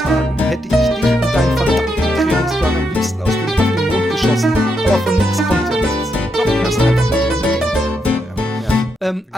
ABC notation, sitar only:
X:1
M:4/4
L:1/8
Q:"Swing" 1/4=187
K:Dphr
V:1 name="Sitar"
E z3 e G B d | c B A _A G E F G | ^F2 z2 F G A B | A G ^F E (3D F A c B |
=B D F A B3 A | G _A =A =B ^c B c d | c z6 z |]